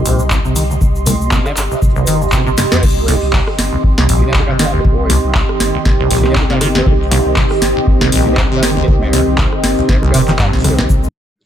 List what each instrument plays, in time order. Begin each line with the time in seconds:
Already playing: ambient pad G4 D#5 C6
0.05 acid bass A#1, sub bass C2, open hi-hat, shaker
0.19 acid bass C2, shaker
0.30 acid bass C2, kick, clap, shaker
0.45 sub bass C2, acid bass C3, shaker
0.56 acid bass D#3, open hi-hat, shaker
0.70 acid bass D2, shaker
0.81 sub bass C2, kick, mid tom, shaker
0.95 shaker
1.06 acid bass C2, open hi-hat, mid tom, shaker
1.21 sub bass C2, shaker
1.31 acid bass C2, kick, clap, shaker
1.46 cross-stick, shaker
1.57 sub bass G1, clap, open hi-hat, shaker
1.71 acid bass C2, shaker
1.82 sub bass A#1, kick, mid tom, shaker
1.96 acid bass C2, shaker
2.07 sub bass G1, acid bass D#3, open hi-hat, shaker
2.21 acid bass A#1, shaker
2.32 acid bass C3, kick, clap, shaker
2.47 sub bass A#1, acid bass C3, shaker
2.58 acid bass G2, snare, open hi-hat, mid tom, shaker
2.72 acid bass F2, snare, shaker
2.83 sub bass C2, analog synth pad D#3 C4 G4, kick, mid tom, crash
3.08 acid bass C2, snare, open hi-hat
3.22 sub bass C2
3.33 acid bass C2, kick, clap
3.47 cross-stick
3.59 sub bass G1, snare, open hi-hat
3.73 acid bass C2
3.84 sub bass A#1, kick
3.98 acid bass C2, snare
4.09 acid bass A#1, sub bass C2, open hi-hat
4.23 acid bass C2
4.34 acid bass C2, kick, clap
4.48 sub bass G1, acid bass C3
4.59 acid bass D#3, snare, open hi-hat
4.73 acid bass D2
4.85 sub bass C2, kick, mid tom
5.10 acid bass C2, snare, open hi-hat
5.24 sub bass C2
5.35 acid bass C2, kick, clap
5.49 cross-stick
5.60 sub bass G1, snare, open hi-hat
5.74 acid bass C2
5.85 sub bass A#1, kick, snare, mid tom
5.99 acid bass C2
6.11 acid bass A#1, sub bass C2, open hi-hat
6.24 acid bass C2, clap
6.36 acid bass C2, kick, clap
6.50 sub bass G1, acid bass C3, snare
6.61 acid bass D#3, cross-stick, open hi-hat, mid tom
6.75 acid bass D2, snare
6.86 sub bass C2, kick, mid tom
7.11 acid bass C2, snare, open hi-hat
7.26 sub bass C2
7.36 acid bass C2, kick, clap
7.51 cross-stick
7.62 sub bass G1, snare, open hi-hat
7.76 acid bass C2
7.87 sub bass A#1, kick
8.01 acid bass C2, snare
8.12 acid bass A#1, sub bass C2, open hi-hat
8.26 acid bass C2
8.37 acid bass C2, kick, clap
8.52 sub bass G1, acid bass C3
8.63 acid bass D#3, snare, open hi-hat
8.77 acid bass D2
8.88 sub bass C2, kick, mid tom
9.13 acid bass C2, snare, open hi-hat
9.27 sub bass C2
9.38 acid bass C2, kick, clap
9.52 cross-stick
9.63 sub bass G1, snare, open hi-hat
9.78 acid bass C2
9.89 sub bass A#1, kick, snare, mid tom
10.03 acid bass C2
10.14 sub bass G1, acid bass C3, open hi-hat
10.28 acid bass D#3, clap
10.39 acid bass G2, kick, clap
10.53 acid bass A#1, sub bass C2, snare
10.64 acid bass C2, cross-stick, open hi-hat, mid tom
10.78 acid bass A#1, snare
10.90 sub bass C2, analog synth pad A4, kick, mid tom, shaker
11.04 shaker